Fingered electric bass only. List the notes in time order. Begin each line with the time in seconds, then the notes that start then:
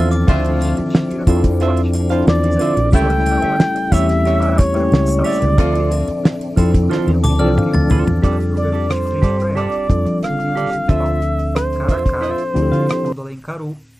Already playing: E2
0.29 D2
0.79 muted fingered electric bass stroke
1.27 F2
2.27 E2
2.77 A#1
2.93 C#2
3.43 muted fingered electric bass stroke
3.92 E2
4.92 C#2
5.42 C#2
5.58 D2
6.08 muted fingered electric bass stroke
6.57 F2
7.07 E2
7.24 D2
7.41 C2
7.74 D2
7.91 D2
8.07 E2
8.24 F2
9.23 G2
9.90 F2
10.06 F3
10.89 D2
11.88 E2
12.56 D2
12.72 D3